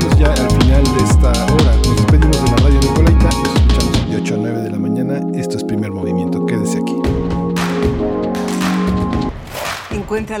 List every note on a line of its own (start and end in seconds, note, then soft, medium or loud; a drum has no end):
0.01 closed hi-hat medium
0.01 high conga medium
0.11 0.20 G#1 medium
0.11 0.46 F#3 loud
0.11 0.46 A#3 medium
0.11 0.47 C4 medium
0.11 0.47 D#4 medium
0.11 2.06 G#4 medium
0.11 0.47 G#4 loud
0.11 2.06 F#5 medium
0.11 2.06 C6 medium
0.11 kick loud
0.11 closed hi-hat medium
0.11 tambourine soft
0.25 cross-stick medium
0.25 closed hi-hat soft
0.25 tambourine soft
0.36 open hi-hat loud
0.36 tambourine loud
0.49 0.78 G#1 loud
0.49 2.05 F#3 medium
0.49 2.06 A#3 medium
0.49 2.06 C4 medium
0.49 2.06 D#4 medium
0.49 2.06 G#4 medium
0.49 closed hi-hat medium
0.61 kick loud
0.61 snare loud
0.61 closed hi-hat medium
0.74 closed hi-hat soft
0.74 tambourine soft
0.85 open hi-hat medium
0.85 tambourine medium
0.85 high conga medium
0.99 1.06 G#2 loud
0.99 closed hi-hat medium
0.99 tambourine soft
1.10 kick loud
1.10 closed hi-hat medium
1.10 tambourine medium
1.24 closed hi-hat soft
1.24 tambourine soft
1.34 open hi-hat loud
1.34 tambourine medium
1.48 1.55 C2 medium
1.48 cross-stick medium
1.48 closed hi-hat medium
1.48 tambourine soft
1.59 kick loud
1.59 snare loud
1.59 closed hi-hat medium
1.73 closed hi-hat soft
1.83 1.92 G#1 medium
1.83 open hi-hat loud
1.83 tambourine medium
1.97 2.04 G#2 medium
1.97 closed hi-hat medium
1.97 tambourine soft
1.97 low conga medium
2.08 2.17 A#1 loud
2.08 2.43 F3 medium
2.08 2.43 A#3 medium
2.08 2.43 C4 medium
2.08 2.43 C#4 medium
2.08 2.44 G#4 loud
2.08 4.03 A#4 medium
2.08 4.03 G#5 medium
2.08 4.03 C#6 medium
2.08 kick loud
2.08 closed hi-hat medium
2.08 tambourine medium
2.22 cross-stick medium
2.22 closed hi-hat soft
2.22 tambourine soft
2.32 open hi-hat loud
2.32 tambourine medium
2.46 2.75 A#1 medium
2.46 4.02 F3 medium
2.46 4.02 A#3 medium
2.46 4.03 C4 medium
2.46 4.03 C#4 medium
2.46 4.03 G#4 medium
2.46 closed hi-hat medium
2.46 tambourine soft
2.57 kick loud
2.57 snare loud
2.57 closed hi-hat medium
2.71 closed hi-hat soft
2.82 muted fingered electric bass stroke soft
2.82 open hi-hat medium
2.82 tambourine medium
2.82 high conga medium
2.95 3.02 A#2 loud
2.95 kick medium
2.95 closed hi-hat medium
2.95 tambourine soft
2.95 low conga medium
3.07 3.15 G#2 medium
3.07 kick loud
3.07 closed hi-hat medium
3.07 tambourine medium
3.20 3.27 G#2 loud
3.20 closed hi-hat soft
3.20 tambourine soft
3.20 low conga loud
3.31 open hi-hat loud
3.31 tambourine loud
3.31 high conga medium
3.45 cross-stick medium
3.45 snare soft
3.45 closed hi-hat medium
3.45 tambourine soft
3.56 kick loud
3.56 snare medium
3.56 closed hi-hat medium
3.69 snare medium
3.69 closed hi-hat soft
3.69 tambourine soft
3.69 low conga medium
3.80 muted fingered electric bass stroke soft
3.80 open hi-hat loud
3.80 tambourine loud
3.80 high conga medium
3.94 4.01 A#1 medium
3.94 snare medium
3.94 closed hi-hat medium
3.94 tambourine soft
3.94 high conga medium
4.05 4.40 F3 medium
4.05 4.40 G#3 medium
4.05 4.40 C4 medium
4.05 4.40 D#4 medium
4.05 5.76 G#4 medium
4.05 4.40 G#4 loud
4.05 5.76 F5 medium
4.05 5.75 D#6 medium
4.30 shaker medium
4.43 5.76 F3 medium
4.43 5.76 G#3 medium
4.43 5.76 C4 medium
4.43 5.76 D#4 medium
4.43 5.76 G#4 medium
4.54 shaker soft
4.68 shaker soft
4.79 shaker medium
4.92 shaker soft
5.03 shaker soft
5.17 shaker soft
5.28 shaker medium
5.42 shaker soft
5.53 shaker soft
5.66 shaker soft
5.77 7.96 A#4 medium
5.77 7.96 G#5 medium
5.77 7.96 C#6 medium
5.77 shaker medium
5.91 shaker soft
6.02 6.37 F3 medium
6.02 6.37 A#3 medium
6.02 6.37 C4 medium
6.02 6.37 C#4 medium
6.02 6.37 G#4 medium
6.02 shaker soft
6.16 shaker soft
6.27 shaker medium
6.39 7.96 F3 medium
6.39 7.96 A#3 medium
6.39 7.96 C4 medium
6.39 7.96 C#4 medium
6.39 7.96 G#4 medium
6.39 shaker soft
6.51 shaker soft
6.65 shaker soft
6.76 shaker medium
6.89 shaker soft
7.00 shaker soft
7.14 shaker soft
7.25 shaker medium
7.38 shaker soft
7.49 shaker soft
7.63 shaker soft
7.74 shaker medium
7.88 shaker soft
7.98 8.33 F#3 medium
7.98 8.33 A#3 medium
7.98 8.33 C4 medium
7.98 8.34 D#4 medium
7.98 9.29 G#4 medium
7.98 8.34 G#4 loud
7.98 9.29 F#5 medium
7.98 9.29 C6 medium
7.98 shaker soft
8.12 shaker soft
8.23 shaker medium
8.36 9.29 F#3 medium
8.36 9.29 A#3 medium
8.36 9.29 C4 medium
8.36 9.29 D#4 medium
8.36 9.29 G#4 medium
8.36 shaker soft
8.47 shaker soft
8.61 shaker soft
8.72 shaker medium
8.86 shaker soft
8.97 shaker soft
9.10 shaker soft
9.21 shaker medium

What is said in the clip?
irnos ya al final de esta hora. Nos despedimos de la radio Nicolaita. Nos escuchamos de 8 a 9 de la mañana. Esto es primer movimiento. Quédese aquí. Encuentra